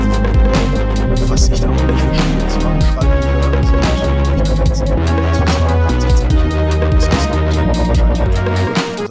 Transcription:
Already playing: G#1 F#3 G#3 C4 C5
0.14 closed hi-hat
0.25 cross-stick
0.34 G#1 C4 C5, kick
0.45 cross-stick
0.55 F#1, snare, clap, closed hi-hat
0.75 G#1, closed hi-hat
0.96 closed hi-hat
1.07 D#1
1.17 open hi-hat
1.27 closed hi-hat
1.37 kick, closed hi-hat
1.58 closed hi-hat
1.68 C2
1.78 D#3 D#4, closed hi-hat
1.89 cross-stick
2.10 D#1
2.19 snare, clap, closed hi-hat
2.40 D#3 D#4, closed hi-hat
2.60 closed hi-hat
2.81 kick, open hi-hat
2.92 closed hi-hat
3.01 C#2 E3 C#4 C#5, kick, closed hi-hat
3.22 C#2, closed hi-hat
3.42 closed hi-hat
3.53 cross-stick
3.63 C#2 C#4 C#5, kick
3.74 cross-stick
3.83 B1, snare, clap, closed hi-hat
4.04 C#2, closed hi-hat
4.25 closed hi-hat
4.35 G#1
4.45 open hi-hat
4.56 closed hi-hat
4.66 kick, closed hi-hat
4.86 closed hi-hat
4.97 E2
5.07 C#4 C#5, closed hi-hat
5.18 cross-stick
5.38 D#2
5.48 snare, clap, closed hi-hat
5.59 E2
5.69 B3 B4, closed hi-hat
5.89 B1, closed hi-hat
6.10 kick, open hi-hat
6.20 closed hi-hat
6.30 D#2 F#3 A#3 D#4 D#5, kick, closed hi-hat
6.51 D#2, closed hi-hat
6.71 closed hi-hat
6.82 cross-stick
6.92 D#2 D#4 D#5, kick
7.03 cross-stick
7.12 C#2, snare, clap, closed hi-hat
7.33 D#2, closed hi-hat
7.53 closed hi-hat
7.64 A#1
7.74 open hi-hat
7.85 closed hi-hat
7.95 kick, closed hi-hat
8.15 closed hi-hat
8.26 F#2, kick
8.36 A#3 A#4, closed hi-hat
8.46 cross-stick
8.56 open hi-hat
8.67 cross-stick
8.77 snare, clap, closed hi-hat
8.97 G#3 G#4, closed hi-hat

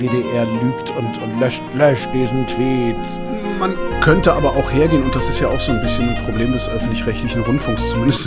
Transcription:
Already playing: F2 A#2
0.06 D#3 G3 A#3 D#4 G4 C#5
0.23 C5
0.37 G3 A#3 D#4 G4
0.54 D#3 G3 A#3 D#4 G4 A#4
0.86 G3 D#4 G4 G#4
1.02 D#3 G3 A#3 D#4 G4
1.19 G4
1.34 G3 A#3 D#4 F4 G4
1.50 D#3 G3 A#3 D#4 G4
1.67 G4
1.82 G3 D#4 G4 A#4
1.98 F3 G#3 C4 F4 G#4
2.30 G#3 C4 F4 G4
2.47 F3 G#3 C4 F4
2.79 C4 F4 G4
2.95 F3 G#3 C4 F4
3.27 G#3 C4 F4 G4
3.42 F3 G#3 C4 F4 G4 G#4
3.59 A#4
3.74 C4 F4 G4 C5
3.86 A#4
3.91 F1 F3 G#3 C4 F4 G#4
4.07 A#4
4.23 F3 G#3 C4 F4 C5
4.36 F4 C5 D#5
4.40 F3 G#3 C4
4.54 G#4
4.66 C5
4.70 G#3 C4 F4 A#4
4.82 D#5
4.86 F3 G#3 C4 F4 C5
4.99 C5 D#5
5.04 C5
5.12 C5 D#5
5.19 F3 G#3 C4 F4 A#4
5.35 F3 G#3 C4 F4 C5
5.48 D#5 F5
5.52 D#5
5.67 G#3 C4 F4 F5
5.83 G1 G3 A#3 D#4 G4 D#5
6.00 F5
6.13 G3 A#3 D#5 F5
6.17 D#4 G4
6.28 G4 F5
6.32 G3 A#3 D#4 D#5
6.64 A#3 D#4 G4
6.80 G3 A#3 D#4 G4
7.12 G3 A#3 D#4 G4
7.25 G4 C#5
7.29 G3 A#3 D#4 C5
7.45 C#5
7.58 D#4 G4 D#5 F5
7.62 A#3 D#5
7.77 A#1 A#3 C#4 F4 A#4
7.93 C5
8.06 A#3 C#4 F4 C#5 D#5
8.10 A#4 C#5

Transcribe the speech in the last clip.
WDR lügt und, und löscht, löscht diesen Tweet. Man könnte aber auch hergehen, und das ist ja auch so ein bisschen ein Problem des öffentlich-rechtlichen Rundfunks, zumindest